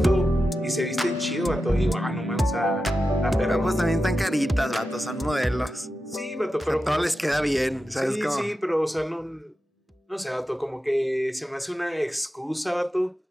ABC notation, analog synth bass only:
X:1
M:4/4
L:1/16
Q:1/4=64
K:Amix
V:1 name="Analog synth bass" clef=bass
E,,,2 z4 F,,, F,,, z4 G,,,2 A,,,2- | A,,,2 z4 B,,, B,,, z4 D,,2 z F,,, | G,,,2 z4 B,,, B,,, z4 C,,2 z F,,, |]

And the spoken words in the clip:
todo, y se visten chido, vato, y digo, ah, no mames, o sea pero pues también están caritas, vato, son modelos. Sí, vato, pero. todo pues les queda bien, ¿sabes? Sí, sí, pero, o sea, no. No sé, vato, como que se me hace una excusa, vato.